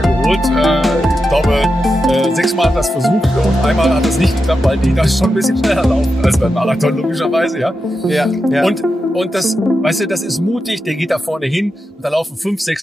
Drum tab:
HH |x-----------x-----x-----x-----------x-----------x-----------x---x---x---x-----------x-----------|x-----------o-----------x--x--x--x--x-----------x-----------x-----------------------------------|x-----------x-----x-----x-----------x-----------x-----------x---x---x---x-----------x-----------|x-----------x-----------x-----------x-----------x-----------x-----------x-----------x-----------|
SD |------------------------------------------------o-----------------------------------------------|------------------------------------------------o-----------------------------------------------|------------------------------------------------o-----------------------------------------------|------------------------------------------------o-----------------------------------------------|
BD |o-----------------------------------------------------------o-----------------------o-----------|------------------------------------------------------------o-----------------------------------|o-----------------------------------------------------------o-----------------------o-----------|------------------------------------------------------------o-----------------------o-----o-----|

HH |------------------------------------------------------------------------------------------------|------------------------------------------------------------------------------------------------|------------------------------------------------------------------------------------------------|------------------------------------------------------------------------------------------------|
SD |------------------------------------------------------------------------------------------------|------------------------------------------------------------------------------------------------|------------------------------------------------------------------------------------------------|------------------------------------------------------------------------------------------------|
BD |------------------------------------------------------------------------------------------------|------------------------------------------------------------------------------------------------|------------------------------------------------------------------------------------------------|------------------------------------------------------------------------------------------------|